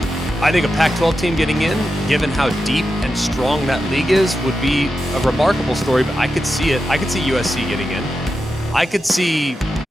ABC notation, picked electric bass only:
X:1
M:4/4
L:1/16
Q:"Swing" 1/4=73
K:Dm
V:1 name="Picked electric bass" clef=bass
F,,, A,,, ^G,,,2 B,,, F,,, D,,,2 =G,,,2 z D,,, ^G,,,2 B,,,2 | D,,,2 F,,,2 B,,,2 F,,,3 D,,,6- D,,, | F,,,8 D,,,2 z4 ^G,,, D,,, |]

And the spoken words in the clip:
I think a Pac 12 team getting in, given how deep and strong that league is, would be a remarkable story, but I could see it. I could see USC getting in. I could see